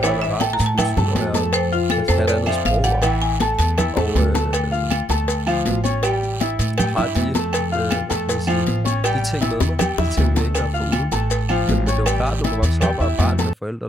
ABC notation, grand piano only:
X:1
M:4/4
L:1/8
Q:1/4=160
K:Dm
V:1 name="Grand piano"
[E,Ee]2 [A,Aa]2 [Eee'] [A,Aa]2 [A,Aa]- | [A,Aa] [Fff']2 [A,Aa]2 [F,Ff]2 [G,Gg] | [E,Ee]2 [A,Aa]2 [Eee'] [A,Aa]2 [A,Aa] | z [Fff']2 [A,Aa]2 [F,Ff]2 [^C^c^c'] |
[G,Gg]2 [Eee']2 [Ggg'] [Eee']2 [A,Aa]- | [A,Aa] [Fff']2 [A,Aa]2 [F,Ff]2 [^C^c^c'] | [G,Gg]2 [Eee']2 [Ggg'] [Eee']2 [A,Aa]- | [A,Aa] [Fff']2 [A,Aa]2 [F,Ff]2 [^C^c^c'] |
[G,Gg]2 [Eee']2 [Ggg'] [Eee']2 [A,Aa] |]